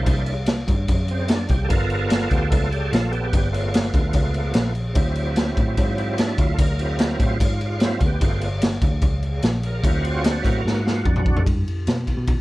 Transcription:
Already playing: tonewheel organ C5
0.06 picked electric bass C2, tonewheel organ A#3 D4 E4, kick, crash
0.26 crash
0.46 snare, crash
0.68 picked electric bass G2, kick, crash
0.88 picked electric bass F#2, kick, crash
1.08 tonewheel organ C4, crash
1.28 tonewheel organ D4, snare, crash
1.49 picked electric bass C2, tonewheel organ G4, kick, crash
1.64 tonewheel organ A4
1.69 picked electric bass G1, tonewheel organ B3 F4 A#4, kick, crash
1.90 crash
2.10 snare, crash
2.30 picked electric bass D2, tonewheel organ G4, kick, crash
2.51 picked electric bass C#2, tonewheel organ A3 B3 F4, kick, crash
2.72 tonewheel organ G4, crash
2.91 picked electric bass A#1, tonewheel organ F4, snare, crash
3.11 tonewheel organ B3 G4, crash
3.33 picked electric bass G1, kick, crash
3.52 tonewheel organ A3 B3 F4, crash
3.74 snare, crash
3.94 picked electric bass D2, kick, crash
4.13 picked electric bass C#2, kick, crash
4.34 crash
4.54 picked electric bass A#1, tonewheel organ A3 B3 F4, snare, crash
4.75 crash
4.94 picked electric bass D2, tonewheel organ F#3 C4 E4, kick, crash
5.15 crash
5.36 snare, crash
5.57 picked electric bass A2, kick, crash
5.77 picked electric bass G#2, kick, crash
5.97 tonewheel organ C4, crash
6.18 tonewheel organ D4, snare, crash
6.38 picked electric bass D2, tonewheel organ F4, kick, crash
6.54 tonewheel organ A4
6.58 picked electric bass D2, tonewheel organ A#4, kick, crash
6.79 tonewheel organ F#3 C4 E4, crash
6.99 snare, crash
7.20 picked electric bass A2, tonewheel organ F4, kick, crash
7.40 picked electric bass G#2, kick, crash
7.45 tonewheel organ F4
7.61 crash
7.66 tonewheel organ F4
7.80 tonewheel organ E4, snare, crash
7.84 tonewheel organ F#3 C4 F4
8.00 picked electric bass D2, kick, crash
8.06 tonewheel organ B3 G4
8.21 picked electric bass G1, tonewheel organ A3 B3 F4, kick, crash
8.41 crash
8.61 snare, crash
8.82 picked electric bass D2, kick, crash
9.01 picked electric bass C#2, kick, crash
9.23 crash
9.42 picked electric bass A#1, snare, crash
9.63 tonewheel organ A#4, crash
9.84 picked electric bass D2, tonewheel organ C4 E4 F#4, kick, crash
10.01 tonewheel organ E4, crash
10.06 tonewheel organ F4
10.21 tonewheel organ C#4, crash
10.26 tonewheel organ D4, snare
10.42 picked electric bass A2, tonewheel organ F#3 C4 E4 A#4, kick, crash
10.65 picked electric bass G#2, snare
10.80 tonewheel organ E4
10.85 tonewheel organ F4, snare
11.05 picked electric bass F2, tonewheel organ D4, kick
11.16 mid tom
11.26 tonewheel organ D4, kick
11.37 floor tom
11.46 picked electric bass G2, kick, ride
11.68 ride
11.87 picked electric bass B2, snare, ride
12.07 kick, ride
12.17 picked electric bass B2
12.27 kick, ride

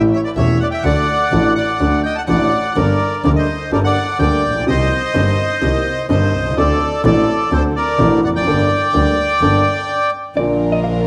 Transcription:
0.13 bandoneon C#5 E5
0.24 bandoneon B4 D5
0.36 double bass E1, grand piano E1 E2 E3 A3 C#4 G4, bandoneon C#5 E5
0.60 bandoneon D5 F#5
0.71 bandoneon E5 G5
0.83 double bass D2, grand piano D2 D3 F#3 A3 D4 A4, bandoneon D5 F#5
1.32 double bass A1, grand piano A1 A2 F#3 A3 D4 A4
1.55 bandoneon D5 F#5
1.80 double bass D2, grand piano D2 D3 F#3 A3 D4 A4
2.03 bandoneon D#5 G5
2.15 bandoneon F#5 A5
2.27 grand piano A1 A2 F#3 A3 D4 A4, double bass A1, bandoneon D5 F#5
2.75 grand piano G1 G2 G3 A#3 D4 A4, double bass G1, bandoneon A#4 D5
3.24 double bass D2, grand piano D2 D3 G3 A#3 D4 A4, bandoneon A#4 D5
3.36 bandoneon C5 D#5
3.72 grand piano G1 G2 G3 A#3 D4 A4, double bass G1, bandoneon A#4 D5
3.84 bandoneon D5 F#5
4.19 grand piano D2 D3 G3 A#3 D4 A4, double bass D2, bandoneon D5 G5
4.44 double bass A#1
4.50 grand piano A1
4.56 grand piano A#1
4.61 grand piano B1
4.67 grand piano C2 C3 D#3 A#3 C4 G4, double bass C2, bandoneon C5 D#5
5.14 grand piano G1 G2 D#3 A#3 C4 G4, double bass G1
5.61 grand piano C2 C3 D#3 A#3 C4 G4, double bass C2
6.09 grand piano G1 G2 D#3 A#3 C4 G4, double bass G1, bandoneon C5 D#5
6.33 double bass C2
6.39 grand piano B1
6.46 grand piano C2
6.51 grand piano C#2
6.57 double bass D2, grand piano D2 D3 F#3 C4 D4 A4, bandoneon A4 D5
7.04 grand piano A1 A2 F#3 C4 D4 A4, double bass A1, bandoneon A4 D5
7.51 grand piano D2 D3 F#3 C4 D4 A4, double bass D2, bandoneon A4 C5
7.76 bandoneon A#4 D5
7.99 double bass A1, grand piano A1 A2 F#3 C4 D4 A4
8.23 double bass F1, bandoneon D5 F#5
8.28 grand piano E2
8.35 grand piano F2, bandoneon D5 G5
8.41 grand piano F#2
8.46 double bass G1, grand piano G1 G2 G3 A#3 D4 A4
8.94 double bass D2, grand piano D2 D3 G3 A#3 D4 A4
9.41 double bass G1, grand piano G1 G2 G3 A#3 D4 A4
10.35 double bass A#1, grand piano A#1 A#2 D3 F3 A#3, string section D4 F4 A#4, hollow-body jazz guitar D5
10.39 grand piano F4
10.72 hollow-body jazz guitar D#5
10.84 hollow-body jazz guitar F5

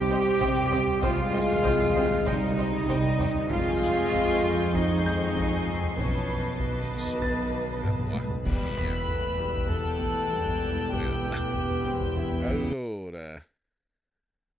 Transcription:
Already playing: double bass section C2, synth drone C2, french horn section C4, cello section G4, clarinet G5, grand piano F6
0.10 cello section C4, viola section C5, violin section D#5 G5
0.40 double bass section C2, cello section C3, viola section C5, violin section D#5 G5, taiko
0.56 taiko low
0.71 cello section C3, viola section C5, violin section D#5 G5, taiko low
0.87 taiko low
1.01 double bass section C2, cello section C3 F4, french horn section G#3, viola section C5, violin section D#5 G5, clarinet F5, taiko
1.33 cello section C4, viola section C5, violin section D#5 G5
1.63 double bass section C2, cello section C3, viola section C5, violin section D#5 G5, taiko
1.95 cello section C3, viola section C5, violin section D#5 G5
2.11 taiko low
2.26 double bass section C2, french horn section G3, cello section C4 D#4, viola section C5, violin section D#5 G5, clarinet D#5, taiko
2.57 cello section C4, viola section C5, violin section D#5 G5
2.88 double bass section C2, cello section C3, viola section C5, violin section D#5 G5, taiko
3.04 taiko low
3.19 cello section C3, viola section C5, violin section D#5 G5, taiko low
3.35 taiko low
3.49 cello section F2 F4, synth drone F2, double bass section F2, french horn section G#3, viola section C4, violin section D#5 G#5 C#6 G6 C7, clarinet F5, taiko
3.81 cello section F3
4.12 cello section F2, taiko
4.43 cello section F2
4.60 taiko low
4.73 cello section F3 D#4, french horn section G#3, viola section C4, violin section D#5 G#5, clarinet D#5, taiko
5.06 cello section F3, grand piano G6
5.36 cello section F2, taiko
5.52 taiko low
5.67 cello section F2, taiko low
5.83 taiko low
5.97 synth drone B1, double bass section B1, cello section B2 C#4, french horn section E3, viola section B4, clarinet C#5, violin section D#5 A5, taiko
6.30 cello section B3
6.50 violin section D6
6.60 cello section B2 B3, french horn section D#3, viola section B4, clarinet B4, violin section D#5 A5, taiko
6.92 cello section B2
7.06 taiko low
7.22 cello section B3, grand piano A6, taiko
7.54 cello section B3
7.84 cello section B2, taiko low-mid
7.99 taiko low-mid
8.15 cello section B2, taiko high
8.31 taiko low
8.45 double bass section E1, synth drone E2, cello section E2, viola section G3, french horn section G4 B4, clarinet B4, violin section G5 B5 E6 F#6, concert bass drum, taiko, crash
8.62 taiko low
8.77 cello section E2, viola section B3, grand piano B6
8.93 taiko low
9.08 cello section E2, viola section A3, taiko
9.24 taiko low
9.38 cello section E2, viola section G3
9.54 taiko
9.69 cello section E2, viola section B3, clarinet A4, violin section A5 G6, taiko low
10.00 cello section E3, viola section A3, taiko
10.32 cello section E2, viola section G3
10.47 taiko
10.62 cello section E2, taiko low
10.93 cello section E2, viola section B3, clarinet G4, violin section G5, taiko
11.09 taiko low
11.24 cello section E2, viola section A3
11.39 taiko low
11.54 cello section E2, viola section B3, taiko
11.70 taiko low
11.86 cello section E2, viola section C4
12.00 taiko
12.16 cello section E2, viola section B3, clarinet E4, violin section E5, taiko low
12.47 cello section E3, taiko

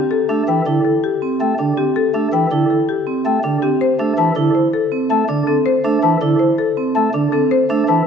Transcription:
Already playing: vibraphone C4, marimba G4
0.11 marimba A4
0.29 pipe organ A3, vibraphone D4
0.48 pipe organ E3, marimba G5
0.66 pipe organ D3, vibraphone E4
0.85 marimba A4
1.04 marimba G4
1.22 vibraphone C4
1.40 pipe organ A3, marimba G5
1.59 pipe organ D3, vibraphone D4
1.77 vibraphone C4, marimba G4
1.96 marimba A4
2.14 pipe organ A3, vibraphone D4
2.33 pipe organ E3, marimba G5
2.51 pipe organ D3, vibraphone E4
2.70 marimba A4
2.89 marimba G4
3.07 vibraphone C4
3.25 pipe organ A3, marimba G5
3.44 pipe organ D3, vibraphone D4
3.62 vibraphone C4, marimba G4
3.81 marimba C5
3.99 pipe organ A3, vibraphone D4
4.18 pipe organ E3, marimba A5
4.36 pipe organ D3, vibraphone E4
4.55 marimba C5
4.73 marimba A4
4.92 vibraphone C4
5.10 pipe organ A3, marimba A5
5.29 pipe organ D3, vibraphone D4
5.47 vibraphone C4, marimba A4
5.66 marimba C5
5.85 pipe organ A3, vibraphone D4
6.03 pipe organ E3, marimba A5
6.21 pipe organ D3, vibraphone E4
6.39 marimba C5
6.58 marimba A4
6.77 vibraphone C4
6.95 pipe organ A3, marimba A5
7.14 pipe organ D3, vibraphone D4
7.32 vibraphone C4, marimba A4
7.51 marimba C5
7.70 pipe organ A3, vibraphone D4
7.88 pipe organ E3, marimba A5

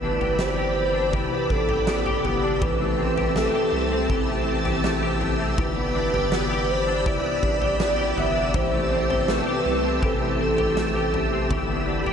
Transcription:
Already playing: sub bass G1, clean electric guitar E3 B3 G4, string machine G4 D5 B5 E6, soft synth lead B4
0.03 clean electric guitar D4
0.20 sub bass G1, clean electric guitar G4, floor tom
0.39 soft synth lead C5, snare
0.58 clean electric guitar G4
0.95 clean electric guitar D4
1.13 clean electric guitar E3 G4, soft synth lead B4, kick, floor tom
1.32 clean electric guitar B3
1.50 sub bass A1, clean electric guitar D4, soft synth lead A4, kick
1.69 clean electric guitar G4, floor tom
1.87 clean electric guitar B3, snare
2.06 clean electric guitar G4, floor tom
2.24 sub bass G1, clean electric guitar B3, soft synth lead G4, floor tom
2.43 clean electric guitar D4
2.61 sub bass A1, clean electric guitar E3 G4, string machine C4 G4 A5, soft synth lead B4, kick, floor tom
2.80 clean electric guitar A3
2.99 clean electric guitar C4
3.17 clean electric guitar G4, floor tom
3.36 clean electric guitar A3, soft synth lead A4, snare
3.54 clean electric guitar G4
3.72 sub bass C2, clean electric guitar A3
3.91 clean electric guitar C4
4.10 sub bass A1, clean electric guitar E3 G4, kick, floor tom
4.29 clean electric guitar A3
4.47 clean electric guitar C4
4.65 clean electric guitar G4, floor tom
4.84 clean electric guitar A3, snare
5.03 clean electric guitar G4
5.21 clean electric guitar A3, floor tom
5.39 clean electric guitar C4
5.58 sub bass G1, clean electric guitar E3 G4, soft synth lead B4, string machine D5 B5, kick, floor tom
5.76 clean electric guitar B3
5.95 clean electric guitar D4
6.13 sub bass G1, clean electric guitar G4, floor tom
6.32 clean electric guitar B3, snare
6.51 clean electric guitar G4
6.71 soft synth lead C5
6.88 clean electric guitar D4
7.06 clean electric guitar E3 G4, soft synth lead D5, kick, floor tom
7.25 clean electric guitar B3
7.43 sub bass A1, clean electric guitar D4, kick
7.61 clean electric guitar G4, floor tom
7.80 clean electric guitar B3, snare
7.98 clean electric guitar G4
8.17 sub bass G1, clean electric guitar B3, soft synth lead E5, floor tom
8.36 clean electric guitar D4
8.54 sub bass A1, clean electric guitar E3 G4, string machine C4 A5, soft synth lead C5, kick, floor tom
8.73 clean electric guitar A3
8.91 clean electric guitar C4
9.10 clean electric guitar G4, floor tom
9.28 clean electric guitar A3, soft synth lead B4, snare
9.47 clean electric guitar G4
9.65 sub bass C2, clean electric guitar A3
9.83 clean electric guitar C4
10.02 sub bass A1, clean electric guitar E3 G4, soft synth lead A4, kick, floor tom
10.21 clean electric guitar A3
10.40 clean electric guitar C4, soft synth lead A4
10.58 clean electric guitar G4, floor tom
10.77 clean electric guitar A3, snare
10.95 clean electric guitar G4
11.14 clean electric guitar A3, floor tom
11.33 clean electric guitar C4
11.50 sub bass G1, clean electric guitar E3 G4, string machine D5 B5, kick, floor tom
11.70 clean electric guitar B3
11.88 clean electric guitar D4
12.06 sub bass G1, clean electric guitar G4, floor tom

